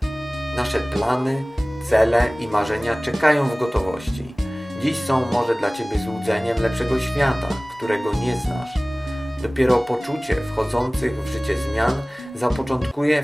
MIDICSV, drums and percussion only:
0, 0, Header, 1, 2, 480
1, 0, Start_track
1, 0, Tempo, 624350
1, 14, Time_signature, 7, 3, 24, 8
1, 9928, End_track
2, 0, Start_track
2, 0, Title_t, "Drums"
2, 14, Note_on_c, 9, 42, 72
2, 15, Note_on_c, 9, 36, 101
2, 91, Note_off_c, 9, 42, 0
2, 92, Note_off_c, 9, 36, 0
2, 255, Note_on_c, 9, 42, 56
2, 332, Note_off_c, 9, 42, 0
2, 495, Note_on_c, 9, 42, 50
2, 572, Note_off_c, 9, 42, 0
2, 735, Note_on_c, 9, 38, 98
2, 735, Note_on_c, 9, 42, 75
2, 812, Note_off_c, 9, 38, 0
2, 812, Note_off_c, 9, 42, 0
2, 974, Note_on_c, 9, 42, 53
2, 1051, Note_off_c, 9, 42, 0
2, 1213, Note_on_c, 9, 42, 72
2, 1214, Note_on_c, 9, 36, 93
2, 1290, Note_off_c, 9, 42, 0
2, 1291, Note_off_c, 9, 36, 0
2, 1455, Note_on_c, 9, 42, 63
2, 1532, Note_off_c, 9, 42, 0
2, 1692, Note_on_c, 9, 36, 102
2, 1692, Note_on_c, 9, 42, 86
2, 1769, Note_off_c, 9, 36, 0
2, 1769, Note_off_c, 9, 42, 0
2, 1935, Note_on_c, 9, 42, 61
2, 2012, Note_off_c, 9, 42, 0
2, 2172, Note_on_c, 9, 42, 65
2, 2249, Note_off_c, 9, 42, 0
2, 2412, Note_on_c, 9, 38, 112
2, 2412, Note_on_c, 9, 42, 83
2, 2489, Note_off_c, 9, 38, 0
2, 2489, Note_off_c, 9, 42, 0
2, 2650, Note_on_c, 9, 38, 30
2, 2650, Note_on_c, 9, 42, 64
2, 2727, Note_off_c, 9, 38, 0
2, 2727, Note_off_c, 9, 42, 0
2, 2889, Note_on_c, 9, 42, 77
2, 2890, Note_on_c, 9, 36, 96
2, 2966, Note_off_c, 9, 42, 0
2, 2967, Note_off_c, 9, 36, 0
2, 3129, Note_on_c, 9, 38, 34
2, 3129, Note_on_c, 9, 42, 53
2, 3131, Note_on_c, 9, 36, 69
2, 3206, Note_off_c, 9, 38, 0
2, 3206, Note_off_c, 9, 42, 0
2, 3208, Note_off_c, 9, 36, 0
2, 3371, Note_on_c, 9, 36, 94
2, 3372, Note_on_c, 9, 42, 81
2, 3448, Note_off_c, 9, 36, 0
2, 3449, Note_off_c, 9, 42, 0
2, 3612, Note_on_c, 9, 42, 55
2, 3689, Note_off_c, 9, 42, 0
2, 3852, Note_on_c, 9, 42, 60
2, 3929, Note_off_c, 9, 42, 0
2, 4090, Note_on_c, 9, 38, 109
2, 4090, Note_on_c, 9, 42, 80
2, 4167, Note_off_c, 9, 38, 0
2, 4167, Note_off_c, 9, 42, 0
2, 4335, Note_on_c, 9, 38, 33
2, 4335, Note_on_c, 9, 42, 53
2, 4412, Note_off_c, 9, 38, 0
2, 4412, Note_off_c, 9, 42, 0
2, 4572, Note_on_c, 9, 36, 95
2, 4572, Note_on_c, 9, 42, 66
2, 4649, Note_off_c, 9, 36, 0
2, 4649, Note_off_c, 9, 42, 0
2, 4813, Note_on_c, 9, 42, 54
2, 4890, Note_off_c, 9, 42, 0
2, 5049, Note_on_c, 9, 42, 74
2, 5051, Note_on_c, 9, 36, 96
2, 5126, Note_off_c, 9, 42, 0
2, 5128, Note_off_c, 9, 36, 0
2, 5290, Note_on_c, 9, 38, 33
2, 5290, Note_on_c, 9, 42, 61
2, 5367, Note_off_c, 9, 38, 0
2, 5367, Note_off_c, 9, 42, 0
2, 5529, Note_on_c, 9, 42, 63
2, 5606, Note_off_c, 9, 42, 0
2, 5767, Note_on_c, 9, 38, 114
2, 5767, Note_on_c, 9, 42, 89
2, 5844, Note_off_c, 9, 38, 0
2, 5844, Note_off_c, 9, 42, 0
2, 6011, Note_on_c, 9, 42, 60
2, 6088, Note_off_c, 9, 42, 0
2, 6250, Note_on_c, 9, 42, 78
2, 6251, Note_on_c, 9, 36, 88
2, 6327, Note_off_c, 9, 42, 0
2, 6328, Note_off_c, 9, 36, 0
2, 6491, Note_on_c, 9, 36, 74
2, 6492, Note_on_c, 9, 42, 68
2, 6568, Note_off_c, 9, 36, 0
2, 6569, Note_off_c, 9, 42, 0
2, 6731, Note_on_c, 9, 36, 96
2, 6731, Note_on_c, 9, 42, 81
2, 6808, Note_off_c, 9, 36, 0
2, 6808, Note_off_c, 9, 42, 0
2, 6974, Note_on_c, 9, 42, 64
2, 7051, Note_off_c, 9, 42, 0
2, 7214, Note_on_c, 9, 42, 60
2, 7291, Note_off_c, 9, 42, 0
2, 7453, Note_on_c, 9, 38, 106
2, 7453, Note_on_c, 9, 42, 88
2, 7530, Note_off_c, 9, 38, 0
2, 7530, Note_off_c, 9, 42, 0
2, 7693, Note_on_c, 9, 38, 29
2, 7693, Note_on_c, 9, 42, 54
2, 7770, Note_off_c, 9, 38, 0
2, 7770, Note_off_c, 9, 42, 0
2, 7931, Note_on_c, 9, 36, 95
2, 7931, Note_on_c, 9, 42, 70
2, 8008, Note_off_c, 9, 36, 0
2, 8008, Note_off_c, 9, 42, 0
2, 8174, Note_on_c, 9, 42, 57
2, 8251, Note_off_c, 9, 42, 0
2, 8412, Note_on_c, 9, 36, 100
2, 8413, Note_on_c, 9, 42, 71
2, 8489, Note_off_c, 9, 36, 0
2, 8489, Note_off_c, 9, 42, 0
2, 8654, Note_on_c, 9, 38, 36
2, 8654, Note_on_c, 9, 42, 55
2, 8731, Note_off_c, 9, 38, 0
2, 8731, Note_off_c, 9, 42, 0
2, 8895, Note_on_c, 9, 42, 58
2, 8972, Note_off_c, 9, 42, 0
2, 9132, Note_on_c, 9, 38, 100
2, 9132, Note_on_c, 9, 42, 85
2, 9209, Note_off_c, 9, 38, 0
2, 9209, Note_off_c, 9, 42, 0
2, 9372, Note_on_c, 9, 42, 58
2, 9449, Note_off_c, 9, 42, 0
2, 9610, Note_on_c, 9, 38, 56
2, 9611, Note_on_c, 9, 36, 84
2, 9687, Note_off_c, 9, 38, 0
2, 9688, Note_off_c, 9, 36, 0
2, 9852, Note_on_c, 9, 45, 75
2, 9928, Note_off_c, 9, 45, 0
2, 9928, End_track
0, 0, End_of_file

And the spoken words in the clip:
Nasze plany, cele i marzenia czekają w gotowości. Dziś są może dla ciebie złudzeniem lepszego świata, którego nie znasz. Dopiero poczucie wchodzących w życie zmian zapoczątkuje